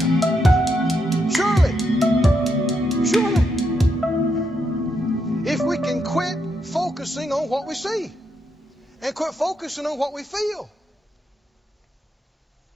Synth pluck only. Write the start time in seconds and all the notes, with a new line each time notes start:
Already playing: D5
0.22 E5
0.46 F#5
2.02 E5
2.25 D5
4.03 E5
5.60 D5
5.83 D5
7.39 E5
7.62 F#5
9.18 E5
9.41 D5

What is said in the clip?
Surely. Surely. If we can quit focusing on what we see and quit focusing on what we feel.